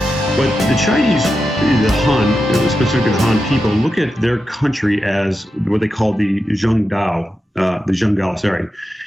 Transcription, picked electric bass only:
Already playing: G1
0.28 G1
0.60 G1
0.93 D2
1.25 D2
1.57 G1
1.89 G1
2.22 C2
2.54 G1
3.20 D2
3.53 F1

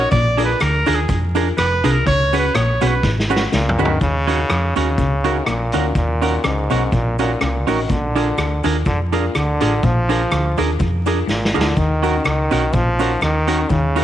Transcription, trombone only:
3.54 A#2
3.80 D#3
4.02 C#3
4.77 C#3
5.48 A#2
5.96 A#2
6.45 G#2
6.93 A#2
7.20 A#2
7.42 A#2
7.68 D#3
7.84 D#3
7.90 D3
8.87 D3
9.13 A#2
9.36 D3
9.85 F3
11.30 A#2
11.56 D3
11.78 D#3
12.26 D#3
12.75 F3
13.23 D#3
13.71 C#3

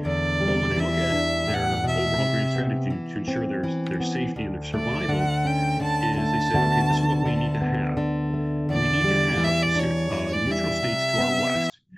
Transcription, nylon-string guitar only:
Already playing: D3 B3
0.05 E2
0.41 G3
0.76 E3
1.12 D4
1.47 A2
1.84 B2
2.18 C3
2.56 B3
2.90 E3
3.28 C4
3.63 E3
4.00 B3
4.36 D2
4.74 A3
5.09 D3
5.45 C#4
5.81 D3
6.18 A3
6.53 D2 D3 A3 B3 F#4
6.91 A3
7.26 D3
7.62 B3
7.97 D3
8.34 A3
8.69 E2
9.04 G3
9.38 E3
9.76 D4
10.11 E3
10.47 G3
10.82 C3
11.18 B3
11.55 E3

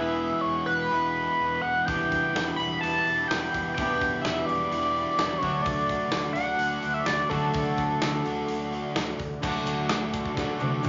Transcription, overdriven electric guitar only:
Already playing: E2 B2 E3 G#3
0.00 B3 E4
0.91 E2 B2 E3 G#3 B3 E4
1.87 E2 B2 E3 G3 B3 E4
2.83 E2 B2 E3 G3 B3 E4
3.76 E2 B2 E3 G3 B3 E4
4.71 E2 B2 E3 G3 B3 E4
5.41 D3 A3 D4 F#4
6.36 D3 A3 D4 F#4
7.29 D3 A3 D4 F#4
8.24 D3 A3 D4 F#4
9.42 D3 D4 F#4 A4
10.36 D3 D4 F#4 A4

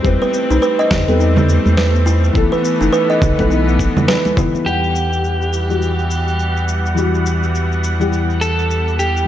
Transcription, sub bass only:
0.05 E2
0.50 B1
0.91 E2
1.08 E2
1.66 E2
2.35 B1
2.81 F#1
3.22 B1
3.39 B1
4.37 F#1
4.66 E2

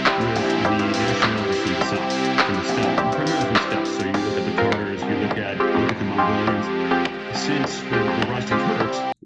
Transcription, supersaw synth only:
Already playing: C3 C4 E4 G4
4.14 F3 G#3 C4 G4
8.80 C3 E4

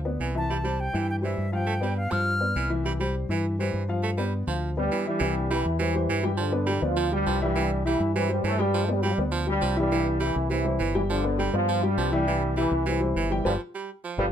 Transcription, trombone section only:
4.77 G2 G3
5.07 G2 G3
5.51 E3 E4
5.80 E3 E4
6.25 E3 E4
6.39 D3 D4
6.83 F3 F4
7.12 G2 G3
7.42 G2 G3
7.86 E3 E4
8.15 E3 E4
8.31 G2 G3
8.45 A2 A3
8.60 G2 G3
8.85 A3
8.93 G3
9.03 F3
9.12 G3
9.49 G2 G3
9.78 G2 G3
10.22 E3 E4
10.51 E3 E4
10.96 E3 E4
11.11 D3 D4
11.54 F3 F4
11.83 G2 G3
12.13 G2 G3
12.57 E3 E4
12.88 E3 E4
13.31 E3 E4
13.46 D3 F3 G3
14.19 D3 F3 G3

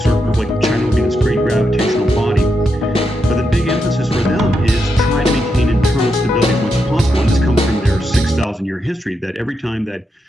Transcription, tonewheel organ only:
0.05 D#3 B3 G#4
4.69 D#3 B3 G#4
7.00 E3 C#4

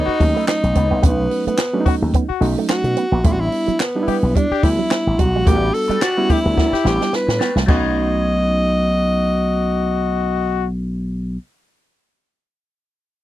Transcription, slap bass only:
0.08 muted slap bass stroke
0.20 D#2
0.63 B1
0.76 C#2
0.91 C2
1.04 B1
1.47 muted slap bass stroke
1.86 muted slap bass stroke
2.02 D#2
2.30 muted slap bass stroke
2.41 B1
2.84 B2
3.12 A#1
3.25 A1
3.68 muted slap bass stroke
4.08 muted slap bass stroke
4.23 B1
4.51 muted slap bass stroke
4.63 D2
5.07 A1
5.19 B1
5.34 A#1
5.47 A1
5.89 muted slap bass stroke
6.30 muted slap bass stroke
6.45 D2
6.73 muted slap bass stroke
6.85 A1
7.28 A2
7.55 C2
7.69 B1

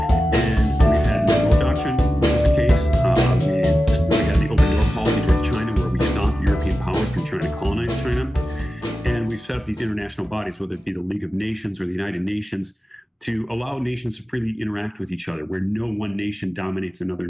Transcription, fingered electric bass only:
0.09 E2
0.33 C2
0.57 C#2
0.80 D2
1.04 A1
1.27 A1
1.51 D2
1.86 muted fingered electric bass stroke
1.99 C#2
2.22 D2
2.45 C#2
2.69 D2
2.93 B1
3.16 B1
3.40 D3
3.63 D2
3.75 D3
3.88 D2
3.99 E2
4.11 muted fingered electric bass stroke
4.22 D2
4.35 D3
4.58 D2
4.82 A1
5.05 A1
5.29 D2
5.64 muted fingered electric bass stroke
5.76 B1
5.99 C#2
6.23 C#2
6.47 D2
6.70 B1
6.94 B1
7.18 D3
7.41 D2
7.53 muted fingered electric bass stroke
7.65 E2
7.89 C2
8.12 C#2
8.35 D2
8.59 A1
8.83 A1
9.06 D3
9.42 muted fingered electric bass stroke
9.53 D2
9.77 E2
10.01 C#2
10.24 D2
10.48 B1
10.71 B1
10.95 D3
11.19 D2
11.42 muted fingered electric bass stroke
11.54 E2
11.78 F#2
11.89 C#2

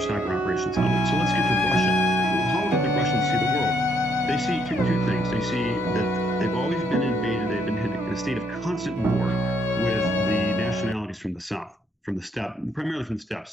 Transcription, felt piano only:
Already playing: C#2 G#3 C#4 C#5
0.77 B1
1.75 F#2
2.72 D3 B3 C#5
4.78 B1
5.85 F#2
6.93 A3 D4 B4
9.04 B1
10.04 F#2

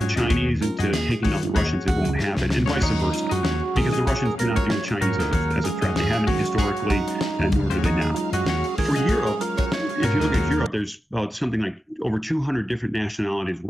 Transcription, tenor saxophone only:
0.62 A#4
0.79 F#4
0.93 G#4
1.57 G#4
1.88 F#4
2.99 G#4
3.32 F#4
3.63 G#4
3.76 A#4
4.08 G#4
4.25 A#4
4.56 C#5
5.64 A#4
5.82 F#4
5.96 G#4
6.59 G#4
6.90 F#4
8.01 G#4
8.33 F#4
8.64 G#4
8.78 A#4
9.09 G#4
9.26 A#4
9.58 C#5

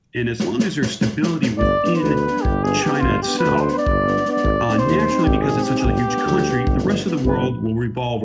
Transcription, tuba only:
1.59 G1
2.02 D2
2.45 G1
3.04 G1
3.45 D2
3.87 G1
4.43 G#1
4.84 D#2
5.26 G#1
5.83 G1
6.25 D2
6.66 G1
7.24 G1

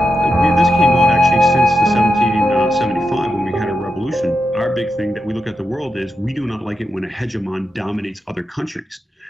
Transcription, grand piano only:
Already playing: F1 C2
0.31 F2
0.81 C3
1.33 F3
1.86 G#3
2.41 C4
2.97 F4
3.53 G4
4.12 C5

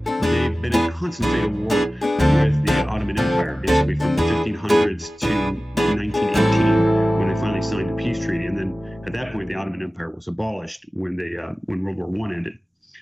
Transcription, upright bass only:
0.22 E2
1.20 B1
2.19 D2
2.68 B1
3.17 C2
3.67 D2
4.18 E2
5.23 B1
6.34 A1

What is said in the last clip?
they've been in constant state of war with the Ottoman Empire, basically from the 1500s to 1918, when they finally signed a peace treaty. And then at that point, the Ottoman Empire was abolished when they uh, when World War One ended.